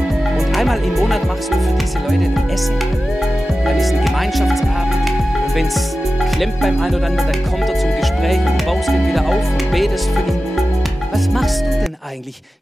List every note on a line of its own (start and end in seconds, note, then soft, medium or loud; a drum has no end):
0.00 2.37 F#3 medium
0.00 0.37 C#4 loud
0.00 2.37 E4 medium
0.00 2.37 A4 medium
0.00 4.19 B4 medium
0.00 0.12 E5 loud
0.00 11.86 G#5 medium
0.10 0.88 F#1 loud
0.10 0.41 D#5 loud
0.10 kick loud
0.10 cabasa soft
0.26 cabasa soft
0.26 low woodblock medium
0.39 0.96 C#5 medium
0.39 cabasa medium
0.54 0.61 F#4 medium
0.54 finger snap medium
0.54 cabasa soft
0.67 kick loud
0.67 cabasa soft
0.67 low woodblock medium
0.82 1.22 A4 medium
0.82 cabasa soft
0.95 1.15 F#1 loud
0.95 cabasa medium
1.11 cabasa soft
1.11 low woodblock medium
1.23 1.38 C#5 medium
1.23 kick loud
1.23 cabasa soft
1.39 1.51 E4 medium
1.39 cabasa soft
1.51 1.81 B1 loud
1.51 1.66 F#4 loud
1.51 cabasa medium
1.51 low woodblock medium
1.67 1.74 F#5 medium
1.67 cabasa soft
1.80 2.00 F#1 loud
1.80 finger snap medium
1.80 kick loud
1.80 cabasa soft
1.96 cabasa soft
1.96 low woodblock medium
2.08 2.26 F#2 loud
2.08 2.36 C#4 loud
2.08 cabasa medium
2.24 2.33 A1 medium
2.24 cabasa soft
2.36 3.15 E1 loud
2.36 6.90 E3 medium
2.36 2.44 C#5 medium
2.36 kick loud
2.36 cabasa soft
2.36 low woodblock medium
2.43 2.96 B4 medium
2.43 6.89 F#5 medium
2.53 cabasa soft
2.66 cabasa medium
2.81 2.88 F#4 medium
2.81 finger snap medium
2.81 cabasa soft
2.81 low woodblock medium
2.93 3.52 D#5 medium
2.93 kick loud
2.93 cabasa soft
3.08 8.24 F#4 medium
3.08 3.48 G#4 medium
3.08 cabasa soft
3.22 3.41 E1 loud
3.22 cabasa medium
3.22 low woodblock medium
3.38 cabasa soft
3.49 4.28 B1 medium
3.49 3.64 C#5 medium
3.49 4.02 E5 loud
3.49 kick loud
3.49 cabasa soft
3.65 3.77 E4 medium
3.65 cabasa soft
3.65 low woodblock medium
3.77 3.92 F#4 loud
3.77 cabasa medium
3.93 4.01 F#5 medium
3.93 cabasa soft
4.01 4.10 G#5 medium
4.06 4.63 F#5 loud
4.06 finger snap medium
4.06 kick loud
4.06 cabasa soft
4.06 low woodblock medium
4.23 cabasa soft
4.34 4.55 B1 medium
4.34 4.90 C#4 medium
4.34 cabasa medium
4.50 cabasa soft
4.50 low woodblock medium
4.63 5.41 E1 loud
4.63 6.29 G#5 loud
4.63 kick loud
4.63 cabasa soft
4.79 cabasa soft
4.91 cabasa medium
4.91 low woodblock medium
5.07 5.14 F#4 medium
5.07 finger snap medium
5.07 cabasa soft
5.19 kick loud
5.19 cabasa soft
5.35 5.75 G#4 medium
5.35 cabasa soft
5.35 low woodblock medium
5.48 5.68 E1 loud
5.48 cabasa medium
5.64 cabasa soft
5.76 5.91 C#5 medium
5.76 kick loud
5.76 cabasa soft
5.76 low woodblock medium
5.92 6.03 E4 medium
5.92 cabasa soft
6.04 6.83 E1 medium
6.04 6.19 F#4 loud
6.04 cabasa medium
6.20 6.27 F#5 medium
6.20 cabasa soft
6.20 low woodblock medium
6.33 finger snap medium
6.33 kick loud
6.33 cabasa soft
6.50 cabasa soft
6.61 6.89 C#4 loud
6.61 cabasa medium
6.61 low woodblock medium
6.78 cabasa soft
6.89 7.68 F#1 loud
6.89 11.42 F#3 medium
6.89 7.49 C#5 medium
6.89 kick loud
6.89 cabasa soft
7.06 cabasa soft
7.15 11.42 E4 medium
7.15 11.86 B4 medium
7.15 low woodblock medium
7.19 cabasa medium
7.33 7.41 F#4 medium
7.33 finger snap medium
7.33 cabasa soft
7.38 11.42 A4 medium
7.46 7.52 F#5 medium
7.46 kick loud
7.46 cabasa soft
7.51 8.05 E5 loud
7.61 8.01 A4 medium
7.61 cabasa soft
7.61 low woodblock medium
7.74 7.94 F#1 loud
7.74 cabasa medium
7.91 cabasa soft
8.03 8.81 C#2 medium
8.03 8.17 C#5 medium
8.03 8.62 F#5 loud
8.03 kick loud
8.03 cabasa soft
8.03 low woodblock medium
8.18 8.30 E4 medium
8.18 cabasa soft
8.31 8.46 F#4 loud
8.31 cabasa medium
8.46 8.54 F#5 medium
8.46 cabasa soft
8.46 low woodblock medium
8.59 8.71 D#5 loud
8.59 finger snap medium
8.59 kick loud
8.59 cabasa soft
8.71 9.16 E5 loud
8.76 cabasa soft
8.87 9.08 C#2 medium
8.87 9.43 C#4 loud
8.87 cabasa medium
8.87 low woodblock medium
9.04 cabasa soft
9.16 9.94 F#1 loud
9.16 9.44 D#5 loud
9.16 9.20 E5 medium
9.16 kick loud
9.16 cabasa soft
9.32 cabasa soft
9.32 low woodblock medium
9.44 9.49 D#5 medium
9.44 cabasa medium
9.48 10.01 C#5 medium
9.59 9.67 F#4 medium
9.59 finger snap medium
9.59 cabasa soft
9.72 kick loud
9.72 cabasa soft
9.72 low woodblock medium
9.87 10.28 A4 medium
9.87 cabasa soft
10.01 10.21 F#1 loud
10.01 cabasa medium
10.16 cabasa soft
10.16 low woodblock medium
10.28 10.43 C#5 medium
10.28 kick loud
10.28 cabasa soft
10.44 10.56 E4 medium
10.44 cabasa soft
10.57 10.87 B1 loud
10.57 10.72 F#4 loud
10.57 cabasa medium
10.57 low woodblock medium
10.72 10.80 F#5 medium
10.72 cabasa soft
10.85 11.05 F#1 loud
10.85 finger snap medium
10.85 kick loud
10.85 cabasa soft
11.01 cabasa soft
11.01 low woodblock medium
11.13 11.31 F#2 loud
11.13 11.42 C#4 loud
11.13 cabasa medium
11.30 11.38 A1 medium
11.30 cabasa soft
11.42 11.86 E1 loud
11.42 11.86 E3 medium
11.42 11.86 D#5 loud
11.42 kick loud
11.42 cabasa soft
11.42 low woodblock medium
11.59 cabasa soft
11.71 11.86 F#4 medium
11.71 cabasa medium